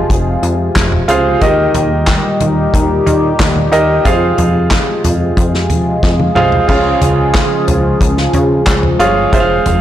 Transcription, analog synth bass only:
0.10 0.37 F1 medium
0.43 0.70 F2 medium
0.76 1.03 F1 medium
1.09 1.36 C#2 medium
1.42 1.69 D#2 medium
1.75 2.15 D#2 loud
2.41 2.68 D#2 medium
2.74 3.01 D#2 loud
3.06 3.33 D#3 medium
3.40 3.67 D#2 medium
3.73 4.00 D#2 medium
4.05 4.32 F2 loud
4.38 4.79 F2 medium
5.05 5.32 F2 medium
5.37 5.71 F2 loud
5.70 5.97 F3 medium
6.03 6.30 F2 loud
6.35 6.63 C2 medium
6.69 6.96 C#2 loud
7.01 7.42 C#2 medium
7.68 7.95 C#2 medium
8.01 8.28 C#2 loud
8.34 8.61 C#3 loud
8.67 8.94 C#2 medium
8.99 9.27 G1 medium
9.33 9.60 F1 medium
9.66 9.81 F1 medium

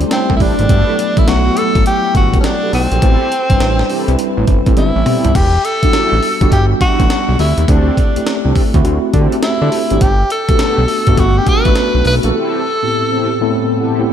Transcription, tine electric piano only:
0.00 0.11 G3 loud
0.00 0.12 A3 medium
0.00 0.12 C4 medium
0.00 0.71 D4 medium
0.00 0.12 E4 loud
0.11 0.34 G3 medium
0.11 0.34 A3 medium
0.11 0.35 C4 medium
0.11 0.35 E4 medium
0.40 0.63 G3 medium
0.40 0.63 A3 medium
0.40 0.64 C4 medium
0.40 0.64 E4 medium
0.70 0.83 F#3 medium
0.70 0.83 A3 medium
0.70 0.83 B3 medium
0.70 0.83 D4 medium
0.89 1.07 F#3 medium
0.89 1.07 A3 medium
0.89 1.07 B3 medium
0.89 1.07 E4 medium
1.18 1.25 F#3 medium
1.18 1.25 A3 medium
1.18 1.25 B3 medium
1.18 1.25 E4 medium
1.28 2.12 F#3 medium
1.28 2.13 A3 medium
1.28 2.13 B3 medium
1.28 2.13 E4 medium
3.50 3.88 G3 medium
3.50 3.89 C4 medium
3.50 3.55 D4 medium
3.50 3.88 B4 medium
3.58 3.92 E4 medium
4.09 4.59 G3 medium
4.09 4.59 C4 medium
4.09 4.59 E4 loud
4.09 4.59 B4 medium
4.77 5.00 G3 medium
4.77 5.00 B3 medium
4.77 5.00 C4 medium
4.77 5.01 E4 loud
5.06 5.29 G3 medium
5.06 5.30 B3 medium
5.06 5.30 C4 medium
5.06 5.30 E4 loud
5.83 6.21 G3 medium
5.83 6.22 B3 medium
5.83 6.22 D4 medium
5.83 6.22 F#4 medium
6.41 6.79 G3 medium
6.41 6.80 B3 medium
6.41 6.80 D4 medium
6.41 6.80 F#4 loud
7.00 7.38 G3 medium
7.00 7.38 B3 medium
7.00 7.38 D4 medium
7.00 7.38 F#4 medium
7.39 7.97 A3 medium
7.39 7.98 C4 medium
7.39 7.98 E4 medium
7.39 7.98 G4 medium
8.16 8.54 A3 medium
8.16 8.55 C4 medium
8.16 8.55 E4 medium
8.16 8.55 G4 medium
8.75 9.13 A3 loud
8.75 9.13 C4 loud
8.75 9.13 E4 loud
8.75 9.13 F#4 loud
9.32 9.71 A3 medium
9.32 9.71 C4 medium
9.32 9.71 E4 medium
9.32 9.71 G4 medium
9.91 10.01 A3 medium
9.91 10.01 C4 medium
9.91 10.02 E4 medium
9.91 10.02 G4 medium
10.49 10.87 A3 medium
10.49 10.87 B3 medium
10.49 10.88 D4 medium
10.49 10.88 F#4 medium
11.07 11.45 A3 medium
11.07 11.46 B3 medium
11.07 11.46 D4 medium
11.07 11.46 F#4 loud
11.65 12.04 A3 medium
11.65 12.04 B3 medium
11.65 12.04 D4 medium
11.65 12.04 F#4 loud
12.24 12.34 A3 medium
12.24 12.34 B3 medium
12.24 12.35 D4 medium
12.24 12.35 F#4 medium
12.82 13.20 A2 medium
12.82 13.21 B3 medium
12.82 13.21 C4 medium
12.82 13.21 E4 medium
12.82 13.21 G4 medium
13.41 13.79 A2 loud
13.41 13.79 B3 loud
13.41 13.79 C4 medium
13.41 13.79 E4 loud
13.41 13.79 A4 loud
13.81 14.07 F#5 medium
13.99 14.12 A2 medium
13.99 14.12 B3 medium
13.99 14.12 C4 medium
13.99 14.12 E4 medium
13.99 14.12 G4 medium

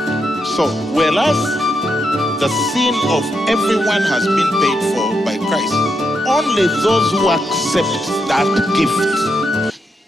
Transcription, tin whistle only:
0.00 0.21 F#6 medium
0.22 0.37 E6 medium
0.37 0.43 E6 medium
0.42 0.70 D6 medium
0.97 1.07 D6 loud
1.07 1.14 D6 medium
1.13 1.25 C#6 medium
1.28 1.46 D6 loud
1.45 1.56 F#6 medium
1.59 1.71 D6 loud
1.74 1.89 D6 medium
1.88 2.05 F#6 loud
2.04 2.16 E6 loud
2.18 2.37 D6 loud
2.40 2.45 D6 medium
2.47 2.52 C#6 medium
2.51 2.70 B5 medium
2.69 2.78 A5 medium
2.76 2.90 B5 loud
2.92 3.04 C#6 medium
3.06 3.19 B5 loud
3.21 3.33 A5 medium
3.34 3.54 C#6 loud
3.53 3.65 D6 loud
3.64 3.79 E6 medium
3.80 3.94 F#6 loud
3.92 4.11 G6 loud
4.09 4.23 F#6 loud
4.23 4.28 F#6 loud
4.27 4.52 E6 loud
4.53 4.70 D6 loud
4.68 4.73 B5 medium
4.72 4.99 A5 medium
4.97 5.12 B5 loud
5.11 5.40 A5 medium
5.40 5.68 B5 loud
5.40 5.45 C#6 loud
5.70 5.87 D6 loud
5.86 6.00 C#6 loud
5.99 6.17 D6 loud
6.15 6.28 F#6 loud
6.28 6.43 D6 loud
6.44 6.57 D6 medium
6.59 6.76 F#6 loud
6.74 6.90 E6 loud
6.88 7.11 D6 loud
7.11 7.19 D6 medium
7.17 7.40 B5 medium
7.48 7.67 B5 medium
7.66 7.80 C#6 medium
7.79 7.95 B5 medium
7.94 8.09 A5 medium
8.07 8.20 D6 medium
8.20 8.37 C#6 medium
8.20 8.24 D6 medium
8.35 8.55 D6 loud
8.54 8.67 F#6 medium
8.68 8.82 D6 loud
8.83 9.00 D6 medium
8.99 9.15 F#6 loud
9.13 9.29 E6 medium
9.27 9.45 D6 loud
9.43 9.71 F#6 medium

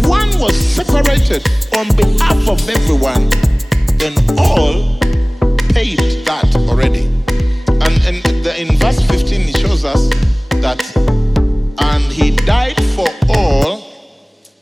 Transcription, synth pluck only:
0.04 0.45 C4 loud
0.04 0.45 E4 medium
0.04 0.45 G4 medium
0.04 0.45 B4 loud
0.48 0.86 C4 medium
0.48 0.86 E4 medium
0.48 0.86 G4 medium
0.48 0.86 B4 medium
0.89 1.15 C4 medium
0.89 1.15 E4 medium
0.89 1.15 G4 medium
0.89 1.15 B4 medium
2.02 2.28 A3 medium
2.02 2.28 D4 medium
2.02 2.29 G4 medium
2.02 2.29 A4 medium
2.30 2.71 A3 loud
2.30 2.71 D4 medium
2.30 2.71 G4 medium
2.30 2.71 A4 loud
2.75 3.12 A3 medium
2.75 3.12 D4 medium
2.75 3.13 G4 medium
2.75 3.13 A4 medium
3.15 3.42 A3 medium
3.15 3.42 D4 medium
3.15 3.42 G4 medium
3.15 3.42 A4 medium
4.28 4.55 A3 medium
4.28 4.55 D4 medium
4.28 4.55 G4 medium
4.28 4.55 A4 medium
4.57 4.79 B3 loud
4.57 4.79 E4 medium
4.57 4.79 G4 medium
4.57 4.79 B4 loud
5.01 5.39 B3 medium
5.01 5.39 E4 medium
5.01 5.39 G4 medium
5.01 5.39 B4 medium
5.41 5.68 B3 medium
5.41 5.68 E4 medium
5.41 5.68 G4 medium
5.41 5.68 B4 medium
5.98 6.20 B3 medium
5.98 6.20 E4 medium
5.98 6.21 G4 medium
5.98 6.21 B4 medium
6.55 6.77 B3 medium
6.55 6.77 E4 medium
6.55 6.77 G4 medium
6.55 6.77 B4 medium
6.83 7.05 B3 medium
6.83 7.05 E4 medium
6.83 7.05 G4 medium
6.83 7.06 B4 loud
7.28 7.65 B3 medium
7.28 7.65 E4 medium
7.28 7.65 G4 medium
7.28 7.65 B4 medium
7.68 7.94 B3 medium
7.68 7.94 E4 medium
7.68 7.94 G4 medium
7.68 7.95 B4 medium
8.25 8.47 B3 medium
8.25 8.47 E4 medium
8.25 8.47 G4 medium
8.25 8.47 B4 medium
8.81 9.03 B3 medium
8.81 9.03 E4 medium
8.81 9.04 G4 medium
8.81 9.04 B4 medium
9.09 9.32 C4 medium
9.09 9.32 E4 medium
9.09 9.32 G4 medium
9.09 9.32 B4 loud
9.54 9.92 C4 medium
9.54 9.92 E4 medium
9.54 9.92 G4 medium
9.54 9.92 B4 medium
9.94 10.21 C4 medium
9.94 10.21 E4 medium
9.94 10.21 G4 medium
9.94 10.21 B4 medium
10.51 10.73 C4 medium
10.51 10.73 E4 medium
10.51 10.73 G4 medium
10.51 10.74 B4 medium
10.96 11.16 C4 medium
10.96 11.16 E4 medium
10.96 11.07 G4 medium
10.96 11.16 B4 medium
11.08 11.34 A3 medium
11.08 11.34 D4 medium
11.08 11.34 G4 medium
11.08 11.34 A4 loud
11.36 11.58 A3 medium
11.36 11.58 D4 medium
11.36 11.58 G4 medium
11.36 11.59 A4 loud
11.80 12.18 A3 medium
11.80 12.18 D4 medium
11.80 12.18 G4 medium
11.80 12.18 A4 medium
12.21 12.47 A3 medium
12.21 12.47 D4 medium
12.21 12.47 G4 medium
12.21 12.48 A4 medium
12.77 13.00 A3 medium
12.77 13.00 D4 medium
12.77 13.00 G4 medium
12.77 13.00 A4 medium
13.34 13.56 A3 medium
13.34 13.56 D4 medium
13.34 13.57 G4 medium
13.34 13.57 A4 medium

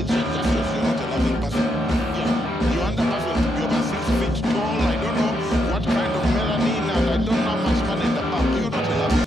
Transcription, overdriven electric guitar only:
0.09 0.44 D2 medium
0.09 0.44 A2 medium
0.09 0.45 D3 medium
0.45 0.98 D2 loud
0.45 0.98 A2 medium
0.45 0.98 D3 medium
0.98 1.15 G2 medium
0.98 1.16 D3 loud
0.98 1.17 G3 medium
1.15 1.33 F2 medium
1.15 1.34 C3 loud
1.15 1.35 F3 loud
1.34 1.49 D2 medium
1.34 1.49 A2 medium
1.52 1.88 D2 medium
1.52 1.89 A2 medium
1.52 1.89 D3 medium
1.91 2.44 D2 medium
1.91 2.44 A2 loud
1.91 2.44 D3 loud
2.44 2.61 G2 medium
2.44 2.62 D3 medium
2.44 2.63 G3 medium
2.64 2.81 F2 medium
2.64 2.81 C3 loud
2.64 2.81 F3 loud
2.82 2.95 D2 soft
2.82 2.96 A2 medium
3.00 3.34 E2 medium
3.00 3.35 B2 medium
3.00 3.35 E3 medium
3.35 3.88 D2 medium
3.35 3.89 A2 medium
3.35 3.89 D3 loud
3.90 4.06 G2 medium
3.90 4.07 D3 medium
3.90 4.07 G3 medium
4.08 4.25 F2 medium
4.08 4.25 C3 loud
4.08 4.25 F3 loud
4.26 4.39 D2 medium
4.26 4.39 A2 medium
4.43 4.78 D2 medium
4.43 4.79 A2 medium
4.43 4.79 D3 medium
4.80 5.31 D2 medium
4.80 5.32 A2 medium
4.80 5.31 D3 medium
5.31 5.49 G2 medium
5.31 5.50 D3 loud
5.31 5.51 G3 medium
5.50 5.68 F2 medium
5.50 5.68 C3 loud
5.50 5.69 F3 loud
5.68 5.83 D2 medium
5.68 5.83 A2 medium
5.86 6.21 D2 medium
5.86 6.22 A2 medium
5.86 6.22 D3 medium
6.23 6.76 D2 medium
6.23 6.77 A2 medium
6.23 6.76 D3 medium
6.77 6.94 G2 medium
6.77 6.94 D3 medium
6.77 6.95 G3 loud
6.95 7.12 F2 loud
6.95 7.12 C3 loud
6.95 7.13 F3 loud
7.14 7.28 D2 medium
7.14 7.27 A2 medium
7.30 7.63 D2 medium
7.30 7.65 A2 medium
7.30 7.65 D3 medium
7.65 8.19 D2 loud
7.65 8.20 A2 loud
7.65 8.19 D3 loud
8.19 8.37 G2 medium
8.19 8.37 D3 medium
8.19 8.38 G3 medium
8.37 8.55 F2 medium
8.37 8.55 C3 medium
8.37 8.56 F3 medium
8.56 8.72 D2 soft
8.56 8.72 A2 medium
8.72 9.07 E2 medium
8.72 9.08 B2 medium
8.72 9.09 E3 medium
9.07 9.24 D2 medium
9.07 9.24 A2 loud
9.07 9.24 D3 medium
9.07 9.24 A3 loud
9.07 9.24 F4 medium

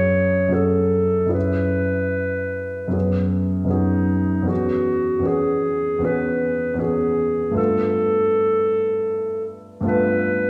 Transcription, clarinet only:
0.00 0.55 C#5 medium
0.54 1.33 A4 soft
1.33 3.28 B4 medium
3.72 4.50 D#4 soft
4.49 5.29 F#4 medium
5.27 6.06 G#4 medium
6.05 6.82 B4 medium
6.80 7.57 G#4 medium
7.57 9.46 A4 medium
9.87 10.49 B4 medium

